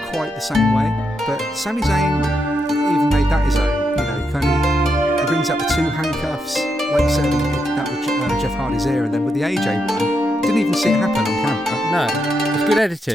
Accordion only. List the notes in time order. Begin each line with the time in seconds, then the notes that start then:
Already playing: A#3
0.54 C4
1.82 D4
3.10 D4
4.41 F4
5.71 D#4
6.13 C4
6.91 D#4
6.97 D4
8.26 A#3
9.56 A#3
10.85 C4
12.13 D4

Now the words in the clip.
quite the same way, but Sami Zayn even made that his own. You know, he kind of Yeah. he brings out the two handcuffs, like you said. He, he did that with uh, Jeff Hardy's ear, and then with the AJ one, didn't even see it happen on camera. no, it's good editing.